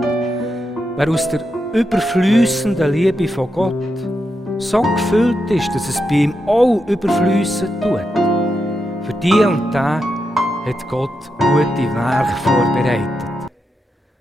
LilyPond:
<<
  \new Staff \with { instrumentName = "Felt piano" } { \time 6/8 \key f \minor \tempo 4. = 54 d''4. e''4 f''8 | c''4. r4. | bes''4 aes''8 g''4. | f''4 ees''8 f''4. |
ees'''4 des'''8 c'''4. | bes''4 aes''8 bes''4. | }
  \new Staff \with { instrumentName = "Felt piano" } { \clef bass \time 6/8 \key f \minor b,8 b8 f'8 b'8 f'8 gis'8 | c8 g8 <g g'>8 c8 g8 <g g'>8 | <f, f aes f'>2. | <aes, f c' f'>4. <aes, f c' f'>4. |
<bes, f des' f'>2. | <des, f des' f'>4. <des, f des' f'>4. | }
>>